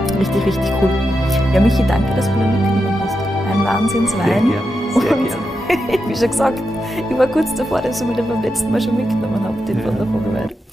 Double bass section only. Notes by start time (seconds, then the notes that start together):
0.15 C2
1.12 C2
2.06 G1
3.02 G1
4.03 G#1
5.05 G#1
6.15 A1
7.30 A1
8.42 A1
9.51 A1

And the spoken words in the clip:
Richtig, richtig cool. Ja, Michi, danke, dass du den mitgenommen hast. Ein Wahnsinnswein. Sehr gern, sehr Und gern. wie schon gesagt, ich war kurz davor, dass ich mir den beim letzten Mal schon mitgenommen habe, den ja. von der Vogelweide.